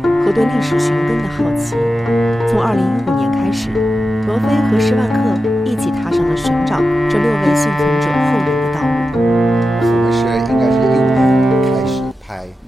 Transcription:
<<
  \new Staff \with { instrumentName = "Felt piano" } { \time 9/8 \key d \minor \tempo 4. = 59 f'8 c'8 f'4 d'8 bes'8 bes8 bes'8 c'8 | cis'4 a'4 cis'8 a'8 cis'8 a'8 cis'8 | f'8 c'8 f'4 d'8 a'8 c'8 a'8 c'8 | bes4 f'4 c'8 g'8 c'8 a'8 c'8 | }
  \new Staff \with { instrumentName = "French horn" } { \clef bass \time 9/8 \key d \minor r1 r8 | r1 r8 | r1 r8 | f4 bes4 a4 g4. | }
  \new Staff \with { instrumentName = "Cello" } { \clef bass \time 9/8 \key d \minor d2 bes,2~ bes,8 | a,1~ a,8 | d1~ d8 | bes,2 c2~ c8 | }
>>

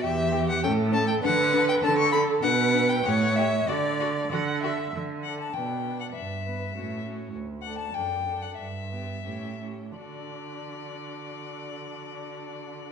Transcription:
<<
  \new Staff \with { instrumentName = "Violin" } { \time 2/4 \key d \major \tempo 4 = 96 e''8. fis''16 g''8 a''16 g''16 | fis''8. g''16 a''16 cis'''16 b''8 | fis''8. g''16 fis''8 e''8 | d''4 r4 |
r8 a'8 b'8 b'8 | r8 b'8 fis'8 fis'8 | r8 a'8 a'8 a'8 | r8 g'8 g'8 g'8 |
fis'2~ | fis'2 | }
  \new Staff \with { instrumentName = "Violin" } { \time 2/4 \key d \major g'8 g'8 cis'8 cis'8 | d'8 d'8 d'8 d'8 | d'8 d'8 g'8 g'8 | fis'8 fis'8 fis'8 fis'8 |
r8 fis''16 a''16 g''8. fis''16 | e''4. r8 | r8 fis''16 a''16 g''8. fis''16 | e''4. r8 |
d''2~ | d''2 | }
  \new Staff \with { instrumentName = "Viola" } { \time 2/4 \key d \major g'4 a'4 | b'4 a'4 | b'4 cis''4 | d''4 fis''8 e''8 |
r8 d'8 d'8 d'8 | r8 b8 cis'8 cis'8 | r8 d'8 d'8 d'8 | r8 b8 cis'8 cis'8 |
d'2~ | d'2 | }
  \new Staff \with { instrumentName = "Cello" } { \clef bass \time 2/4 \key d \major e,4 a,4 | d4 d4 | b,4 a,4 | d4 d4 |
d4 b,4 | g,4 a,4 | d,4 fis,4 | g,4 a,4 |
d2~ | d2 | }
>>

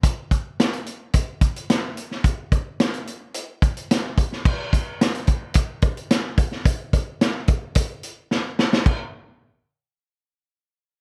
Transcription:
\new DrumStaff \with { instrumentName = "Drums" } \drummode { \time 4/4 \tempo 4 = 109 <hh bd>8 <hh bd>8 <hh sn>16 hh16 hh8 <hh bd>8 <hh bd>16 hh16 <hh sn>8 hh16 sn16 | <hh bd>8 <hh bd>8 <hh sn>16 hh16 hh8 hh8 <hh bd>16 hh16 <hh sn>8 <hh bd>16 sn16 | <cymc bd>8 <hh bd>8 <hh sn>16 hh16 <hh bd>8 <hh bd>8 <hh bd>16 hh16 <hh sn>8 <hh bd>16 sn16 | <hh bd>8 <hh bd>8 <hh sn>8 <hh bd>8 <hh bd>8 hh8 sn8 sn16 sn16 |
<cymc bd>4 r4 r4 r4 | }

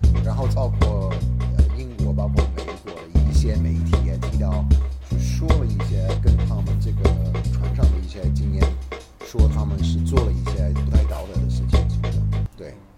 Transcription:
<<
  \new Staff \with { instrumentName = "Fingered electric bass" } { \clef bass \time 4/4 \key a \major \tempo 4 = 77 a,,8 gis,,8 a,,8 b,,8 r8 cis,8 r4 | d,8 e,8 b,,8 cis,8 r8 b,,8 a,,8 gis,,8 | a,,8 gis,,8 a,,8 b,,8 r8 cis,8 r4 | d,8 e,8 b,,8 cis,8 r8 b,,8 a,,8 gis,,8 | }
  \new DrumStaff \with { instrumentName = "Drums" } \drummode { \time 4/4 <hh bd>16 hh16 hh16 hh16 <hh bd ss>16 hh16 hh16 hh16 <hh bd>16 hh16 hh16 hh16 <hh bd ss>16 <hh ss>16 hh16 hh16 | <hh bd>16 <hh bd>16 hh16 hh16 <hh bd ss>16 hh16 hh16 hh16 <hh bd>16 hh16 hh16 hh16 <hh bd ss>16 hh16 hho16 <hh ss>16 | <hh bd>16 hh16 hh16 hh16 <hh bd ss>16 hh16 hh16 hh16 <hh bd>16 hh16 hh16 hh16 <hh bd ss>16 hh16 hh16 hh16 | <hh bd>16 hh16 hh16 hh16 <hh bd ss>16 hh16 hh16 hh16 <hh bd>16 hh16 hh16 hh16 <hh bd ss>16 hh16 hh16 hh16 | }
>>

